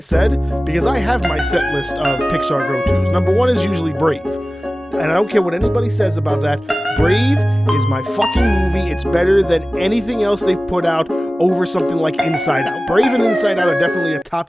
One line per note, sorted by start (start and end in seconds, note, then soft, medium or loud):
0.11 1.49 C#2 medium
0.11 0.51 C#4 medium
0.11 0.50 F4 medium
0.11 0.51 G#4 medium
0.11 0.49 C#5 medium
0.50 0.80 C#4 soft
0.50 0.80 F4 soft
0.50 0.81 C#5 medium
0.81 1.20 C#4 medium
0.81 1.20 F4 medium
0.81 1.19 G#4 medium
0.81 1.19 C#5 medium
1.20 1.49 C#4 soft
1.20 1.50 F4 soft
1.20 1.50 C#5 soft
1.25 1.30 F5 medium
1.39 1.52 F#5 medium
1.49 2.38 G#1 medium
1.49 1.88 C#4 soft
1.49 1.89 F4 medium
1.49 1.88 G#4 medium
1.49 1.87 C#5 medium
1.53 2.05 G#5 medium
1.88 2.17 C#4 soft
1.88 2.17 F4 medium
1.88 2.18 C#5 medium
2.05 2.19 F5 medium
2.18 2.57 C#4 medium
2.18 2.57 F4 medium
2.18 2.57 G#4 medium
2.18 2.56 C#5 medium
2.18 2.59 D#5 medium
2.58 2.87 C#4 soft
2.58 2.88 F4 soft
2.58 2.87 C#5 soft
2.58 5.29 C#5 medium
2.86 4.23 F#2 medium
2.86 3.26 C#4 medium
2.86 3.25 F#4 medium
2.86 3.26 G#4 medium
2.86 3.24 C#5 medium
3.25 3.54 C#4 soft
3.25 3.55 F#4 soft
3.25 3.55 C#5 soft
3.55 3.94 C#4 medium
3.55 3.94 F#4 medium
3.55 3.94 G#4 medium
3.55 3.94 C#5 medium
3.95 4.24 C#4 soft
3.95 4.25 F#4 soft
3.95 4.24 C#5 medium
4.23 5.12 C#2 loud
4.23 4.63 C#4 medium
4.23 4.63 F#4 medium
4.23 4.63 G#4 medium
4.27 4.62 C#5 medium
4.63 4.92 C#4 soft
4.63 4.92 F#4 soft
4.63 4.93 C#5 medium
4.93 5.31 C#4 medium
4.93 5.31 F#4 medium
4.93 5.31 G#4 medium
4.93 5.30 C#5 medium
5.32 5.62 C#4 soft
5.32 5.62 F#4 medium
5.32 5.61 C#5 medium
5.61 6.50 G#2 medium
5.61 6.01 D#4 medium
5.61 5.99 G#4 medium
5.61 6.00 C#5 medium
5.61 5.99 D#5 medium
6.00 6.28 D#4 soft
6.00 6.29 G#4 soft
6.00 6.29 D#5 medium
6.29 6.68 D#4 medium
6.29 6.68 G#4 medium
6.29 6.68 C#5 medium
6.29 6.68 D#5 medium
6.69 6.98 D#4 soft
6.69 6.98 G#4 soft
6.69 6.98 D#5 soft
6.69 6.85 F5 medium
6.85 7.00 F#5 medium
6.98 7.87 G#2 medium
6.98 7.37 C4 medium
6.98 7.36 G#4 medium
6.98 7.37 A#4 medium
6.98 7.35 D#5 medium
6.98 7.69 G#5 medium
7.36 7.65 C4 soft
7.36 7.65 G#4 soft
7.36 7.66 D#5 medium
7.66 8.05 C4 medium
7.66 8.05 G#4 medium
7.66 8.05 A#4 medium
7.66 8.05 D#5 medium
7.66 8.22 C6 medium
8.06 8.35 C4 soft
8.06 8.33 G#4 soft
8.06 8.36 D#5 medium
8.22 8.37 A#5 medium
8.35 9.73 C#2 medium
8.35 8.74 C#4 medium
8.35 8.73 F4 medium
8.35 8.74 G#4 medium
8.35 8.72 C#5 medium
8.35 10.38 G#5 medium
8.73 9.04 C#4 soft
8.73 9.04 F4 soft
8.73 9.04 C#5 medium
9.05 9.43 C#4 medium
9.05 9.42 F4 medium
9.05 9.43 G#4 medium
9.05 9.41 C#5 medium
9.42 9.72 C#4 soft
9.42 9.73 F4 soft
9.42 9.73 C#5 soft
9.73 10.62 G#1 medium
9.73 10.12 C#4 medium
9.73 10.12 F4 medium
9.73 10.11 G#4 medium
9.73 10.10 C#5 medium
10.11 10.40 C#4 soft
10.11 10.41 F4 medium
10.11 10.41 C#5 medium
10.41 10.80 C#4 medium
10.41 10.80 F4 medium
10.41 10.80 G#4 medium
10.41 10.79 C#5 medium
10.80 11.08 C#4 soft
10.80 11.09 F4 medium
10.80 11.09 C#5 medium
11.09 11.49 C#4 medium
11.09 11.49 F4 medium
11.09 11.48 G#4 medium
11.09 11.47 C#5 medium
11.49 11.78 C#4 soft
11.49 11.79 F4 soft
11.49 11.79 C#5 medium
11.78 12.18 C#4 medium
11.78 12.18 F4 medium
11.78 12.17 G#4 medium
11.78 12.17 C#5 medium
12.18 12.48 C#4 soft
12.18 12.48 F4 soft
12.18 12.48 C#5 soft
12.18 12.34 F5 medium
12.34 12.49 F#5 medium
12.49 12.87 C#4 medium
12.49 12.87 F4 medium
12.49 12.87 G#4 medium
12.49 12.87 C#5 medium
12.49 13.03 G#5 medium
12.88 13.17 C#4 soft
12.88 13.17 F4 medium
12.88 13.17 C#5 soft
13.03 13.18 F5 medium
13.18 13.56 C#4 medium
13.18 13.55 F4 medium
13.18 13.56 G#4 medium
13.18 13.55 C#5 medium
13.18 13.58 D#5 medium
13.56 13.86 C#4 soft
13.56 13.86 F4 soft
13.56 13.85 C#5 soft
13.56 14.22 C#5 medium
13.86 14.22 C#4 medium
13.86 14.22 F#4 medium
13.86 14.22 G#4 medium
13.86 14.22 C#5 medium